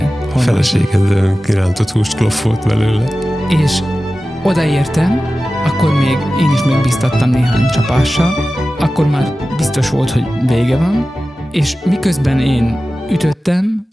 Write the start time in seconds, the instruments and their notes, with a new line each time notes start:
0.00 double bass section D2, cello section D3, viola section D4, violin section B4 D5 F#5
0.20 viola section F#4
0.42 double bass section G1, cello section G2, viola section G4, violin section B4 G5
1.52 viola section G4, violin section G5
1.64 viola section E4, violin section E5
1.74 double bass section D2, cello section D2, violin section D4 F#4 F#5, viola section F#4
1.96 viola section G4, violin section G5
2.06 viola section A4, violin section A5
2.16 viola section F#4, violin section F#5
2.37 viola section G4, violin section G5
2.49 viola section G4, violin section G5
2.59 viola section F#4, violin section F#5
2.79 viola section F#4, violin section F#5
2.90 viola section G4, violin section G5
3.00 double bass section F#1, cello section F#2, viola section A4, violin section A5
3.41 viola section B4, violin section B5
3.61 viola section A4, violin section A5
3.72 viola section G4, violin section G5
3.83 viola section A4, violin section A5
4.03 viola section A4, violin section A5
4.14 viola section F#4, violin section F#5
4.24 double bass section E1, cello section E2, violin section E4 G4 G5, viola section G4
4.45 viola section A4, violin section A5
4.55 viola section B4, violin section B5
4.65 viola section G4, violin section G5
4.86 viola section A4, violin section A5
4.96 viola section A4, violin section A5
5.06 viola section G4, violin section G5
5.27 viola section G4, violin section G5
5.38 viola section A4, violin section A5
5.48 double bass section G1, cello section G2, viola section B4, violin section B5
5.89 viola section C#5, violin section C#6
6.10 viola section B4, violin section B5
6.20 viola section A4, violin section A5
6.30 viola section B4, violin section B5
6.51 viola section D5, violin section D6
6.71 double bass section A1, cello section A2, violin section E4 G4 C#6, viola section C#5
6.91 double bass section A1, cello section A2, violin section E4 G4
7.02 viola section D5, violin section D6
7.12 double bass section A1, cello section A2, violin section E4 G4 E6, viola section E5
7.33 double bass section A1, cello section A2, violin section E4 G4
7.42 viola section F#5, violin section F#6
7.53 double bass section A1, cello section A2, violin section E4 G4 E6, viola section E5
7.74 double bass section A1, cello section A2, violin section E4 G4
7.84 viola section C#5, violin section C#6
7.95 double bass section D2, cello section D3, violin section D4 F#4 D6, viola section D5
8.15 double bass section D2, cello section D3, violin section D4 F#4
8.36 double bass section D2, cello section D3, violin section D4 F#4
8.57 double bass section D2, cello section D3, violin section D4 F#4 B5, viola section B4
8.77 double bass section D2, cello section D3, violin section D4 F#4 A5, viola section A4
8.98 double bass section D2, cello section D3, violin section D4 F#4 A5, viola section A4
9.09 viola section F#4, violin section F#5
9.19 double bass section G1, cello section G2, violin section B3 E4 G5, viola section G4
9.40 double bass section G1, cello section G2, violin section B3 E4 A5, viola section A4
9.50 viola section B4, violin section B5
9.60 double bass section G1, cello section G2, violin section B3 E4 G5, viola section G4
9.82 double bass section G1, cello section G2, violin section B3 E4 A5, viola section A4
9.94 viola section A4, violin section A5
10.03 double bass section A1, cello section A2, violin section C#4 E4 G5, viola section G4
10.25 double bass section A1, cello section A2, violin section C#4 E4 E5, viola section E4
10.48 double bass section D2, cello section D3, violin section D4 F#4 E5, viola section E4
10.70 double bass section D2, cello section D3, violin section D4 F#4
10.93 double bass section D2, cello section D3, violin section D4 F#4 D5, viola section D4
11.15 double bass section D2, cello section D3, violin section D4 F#4
11.38 double bass section D2, cello section D3, violin section D4 F#4
11.60 double bass section D2, cello section D3, violin section D4 F#4 G5
11.71 violin section E5
11.81 cello section D2, double bass section D2, viola section F#3 D4, violin section A4 F#5
11.92 viola section A3 F#4, violin section F#4 D5
12.03 viola section F#3 D4, violin section A4 G5
12.14 viola section A3 F#4, violin section F#4 D5 A5
12.24 viola section F#3 D4, violin section A4 F#5
12.36 viola section A3 F#4, violin section F#4 D5
12.46 viola section F#3 D4, violin section A4 G5
12.57 viola section A3 F#4, violin section F#4 D5 G5
12.68 viola section F#3 D4, violin section A4 F#5
12.78 viola section A3 F#4, violin section F#4 D5
12.88 viola section F#3 D4, violin section A4 F#5
12.99 viola section A3 F#4, violin section F#4 D5 G5
13.09 double bass section F#1, cello section F#2, viola section F#3 D4, violin section A4 D5 A5
13.20 viola section A3 F#4, violin section F#4 F#5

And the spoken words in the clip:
hol van? Feleséged kirántott húst kloffolt belőle. És odaértem, akkor még én is megbíztattam néhány csapással, akkor már biztos volt, hogy vége van, és miközben én ütöttem,